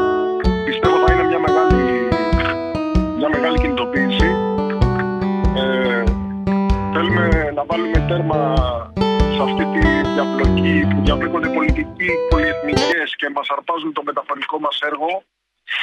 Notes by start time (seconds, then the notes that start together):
Already playing: F#2 A3 D#4 F#4
0.44 F#3 A4, kick
0.84 F#4
1.08 B2, kick
1.48 F#4
1.71 F#3 B3, kick
2.12 E4
2.32 F#2 B3, kick
2.75 D#4
2.95 F#3, kick
3.34 B3
3.56 E2, kick
3.96 G3
4.19 E3 A4, kick
4.58 D4
4.81 B2 F#4, kick
5.22 G3
5.44 E3, kick
5.84 D4
6.07 E2, kick
6.47 G3
6.70 G2, kick
7.09 A2
7.32 B2, kick
7.71 A3
7.95 D3, kick
8.33 D#3
8.57 E2, kick
8.97 G3
9.01 A4
9.19 E3 D4, kick
9.41 G4
9.59 D4
9.81 B2 E4, kick
10.05 E4
10.44 F#2, kick
10.83 G2
11.05 A2 C4, kick
11.44 C4
11.69 C4, kick
12.09 B4
12.32 E2 E5, kick
12.73 D4 G4 B4